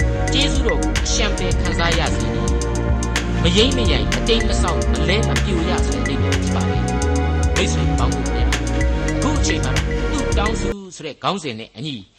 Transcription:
0.00 0.15 A#1 medium
0.00 0.39 D#4 medium
0.00 2.58 A#4 medium
0.00 0.39 C#5 medium
0.00 0.39 F#5 medium
0.00 kick loud
0.00 closed hi-hat soft
0.00 claves medium
0.14 1.34 G1 medium
0.28 closed hi-hat medium
0.28 claves soft
0.41 2.59 G3 medium
0.41 2.59 D4 medium
0.41 4.78 F4 medium
0.41 closed hi-hat medium
0.55 kick loud
0.55 closed hi-hat soft
0.69 claves medium
0.83 closed hi-hat medium
0.96 kick loud
0.96 clap loud
0.96 closed hi-hat medium
1.38 2.03 D1 medium
1.38 closed hi-hat medium
1.51 kick loud
1.51 closed hi-hat medium
1.65 closed hi-hat soft
1.65 claves soft
1.72 claves soft
1.79 claves soft
1.86 claves soft
1.93 kick loud
1.93 clap loud
1.93 closed hi-hat soft
2.06 2.29 F1 medium
2.06 closed hi-hat medium
2.20 closed hi-hat soft
2.34 2.57 G1 medium
2.48 kick loud
2.48 closed hi-hat medium
2.61 3.54 A#1 medium
2.61 4.80 A#3 medium
2.61 6.98 G#4 medium
2.61 4.80 D5 medium
2.61 closed hi-hat medium
2.75 closed hi-hat soft
2.89 kick loud
3.03 closed hi-hat medium
3.17 clap loud
3.17 closed hi-hat medium
3.44 kick loud
3.58 4.56 F1 medium
3.58 closed hi-hat soft
3.72 closed hi-hat medium
3.85 kick loud
3.85 closed hi-hat soft
4.13 clap loud
4.13 closed hi-hat soft
4.27 closed hi-hat medium
4.40 kick soft
4.40 closed hi-hat soft
4.40 claves soft
4.44 kick medium
4.47 kick medium
4.51 kick medium
4.54 5.74 C#2 medium
4.54 kick medium
4.58 kick medium
4.61 kick medium
4.65 kick medium
4.65 closed hi-hat medium
4.65 claves soft
4.82 7.00 C#4 medium
4.82 7.00 B4 medium
4.82 9.18 F#5 medium
4.82 kick loud
4.82 closed hi-hat medium
4.95 closed hi-hat soft
5.09 claves medium
5.23 closed hi-hat medium
5.37 kick loud
5.37 clap loud
5.37 closed hi-hat medium
5.78 6.19 G#1 medium
5.78 kick loud
5.78 closed hi-hat soft
5.92 closed hi-hat medium
6.06 closed hi-hat soft
6.06 claves soft
6.19 6.71 F#2 loud
6.33 kick loud
6.33 clap loud
6.33 closed hi-hat soft
6.42 closed hi-hat soft
6.47 closed hi-hat medium
6.51 closed hi-hat soft
6.61 closed hi-hat soft
6.74 6.97 B1 loud
6.74 kick loud
6.88 closed hi-hat soft
7.02 7.94 D#2 medium
7.02 9.20 D#4 medium
7.02 10.72 A#4 medium
7.02 9.20 C#5 medium
7.02 closed hi-hat medium
7.16 closed hi-hat soft
7.43 kick loud
7.43 closed hi-hat soft
7.57 clap loud
7.57 closed hi-hat medium
7.84 kick soft
7.89 kick medium
7.94 kick medium
7.98 8.96 A#1 medium
7.98 kick medium
7.98 closed hi-hat soft
8.03 kick medium
8.07 kick loud
8.12 closed hi-hat medium
8.26 closed hi-hat soft
8.39 kick loud
8.53 clap loud
8.53 closed hi-hat soft
8.67 closed hi-hat medium
8.81 kick loud
8.81 closed hi-hat soft
8.81 claves soft
8.95 10.15 G1 medium
9.08 closed hi-hat soft
9.08 claves soft
9.22 10.72 G3 medium
9.22 10.72 D4 medium
9.22 10.72 F4 medium
9.22 closed hi-hat medium
9.36 kick medium
9.36 closed hi-hat soft
9.50 claves medium
9.63 closed hi-hat soft
9.77 kick loud
9.77 clap loud
9.77 closed hi-hat medium
9.91 claves soft
10.18 10.72 D1 medium
10.18 closed hi-hat soft
10.32 kick medium
10.32 closed hi-hat medium
10.46 closed hi-hat soft
10.46 claves soft

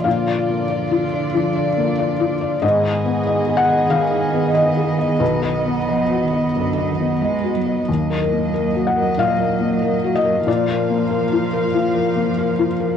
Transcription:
0.00 2.59 F3 soft
0.00 2.59 F4 soft
0.00 2.58 F5 medium
0.05 1.31 A#2 soft
0.05 2.59 D3 soft
0.05 2.63 D5 soft
0.28 0.62 D5 soft
0.49 0.83 A#3 soft
0.70 1.04 D5 soft
0.91 1.26 F4 soft
1.14 1.48 D5 soft
1.35 1.69 F3 soft
1.56 1.90 D5 soft
1.77 2.12 A#3 soft
1.99 2.33 D5 soft
2.20 2.54 F4 soft
2.41 2.63 D5 soft
2.62 3.86 G#2 medium
2.62 5.76 D#3 medium
2.62 7.87 B3 soft
2.62 5.20 G#4 soft
2.62 2.82 D#5 medium
2.62 7.86 D#5 soft
2.84 3.18 D#5 soft
3.06 3.39 B3 soft
3.27 3.61 D#5 soft
3.48 3.82 G#4 soft
3.57 3.87 F#5 medium
3.69 4.03 D#5 soft
3.90 4.25 D#3 soft
3.90 4.51 F5 medium
4.12 4.46 D#5 soft
4.34 4.68 B3 soft
4.55 4.97 D#5 medium
4.77 5.12 G#4 soft
4.99 5.20 D#5 soft
5.20 6.50 B1 soft
5.20 7.51 B4 medium
5.42 5.78 D#5 soft
5.65 6.01 B3 soft
5.87 6.23 F3 medium
5.87 6.23 D#5 soft
6.11 6.46 F#4 soft
6.21 6.56 D#3 soft
6.33 6.68 D#5 soft
6.55 6.91 F#2 soft
6.55 6.89 D3 soft
6.78 7.13 D#5 soft
6.88 7.23 D#3 soft
7.00 7.35 B3 soft
7.22 7.57 G#3 soft
7.22 7.57 D#5 soft
7.44 7.79 F#4 soft
7.55 7.88 F#3 soft
7.66 7.88 D#5 soft
7.87 9.15 D#2 soft
7.87 10.43 F#3 soft
7.87 12.97 A#3 soft
7.87 10.43 D#5 soft
8.10 8.20 A#4 soft
8.22 8.52 A#4 soft
8.32 8.67 A#3 soft
8.54 8.88 A#4 soft
8.75 9.10 F#4 soft
8.87 9.17 F#5 medium
8.96 9.31 A#4 soft
9.18 9.53 A#2 soft
9.18 10.11 F5 medium
9.40 9.74 A#4 soft
9.61 9.95 A#3 soft
9.82 10.17 A#4 soft
10.04 10.38 F#4 soft
10.15 10.45 D#5 medium
10.25 10.47 A#4 soft
10.47 11.70 A#2 soft
10.47 12.97 F3 medium
10.47 12.97 F4 soft
10.47 12.67 D5 medium
10.47 12.97 F5 soft
10.69 11.03 A#4 soft
10.90 11.24 A#3 soft
11.11 11.45 A#4 soft
11.32 11.66 F4 soft
11.53 11.87 A#4 soft
11.74 12.08 F3 soft
11.95 12.29 A#4 soft
12.16 12.50 A#3 soft
12.38 12.72 A#4 soft
12.59 12.94 F4 soft
12.80 12.97 A#4 soft

